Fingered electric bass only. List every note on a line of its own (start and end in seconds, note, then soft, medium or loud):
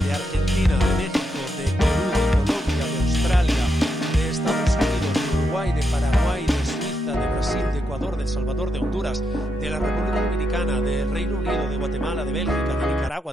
0.00 0.13 F#2 medium
0.34 0.96 F#1 medium
1.66 1.79 F#2 medium
1.81 1.98 D#2 medium
2.14 2.31 A#1 medium
2.33 2.46 G2 medium
2.66 2.79 D#2 loud
2.99 3.63 A#1 medium
3.66 3.79 D#2 medium
4.81 4.97 A#1 medium
4.99 5.12 G2 medium
5.32 5.45 D#2 loud
5.66 6.29 A#1 medium
6.47 6.64 C#2 medium
7.13 9.78 G#1 medium
9.80 12.44 G#1 medium
12.48 13.09 C#2 medium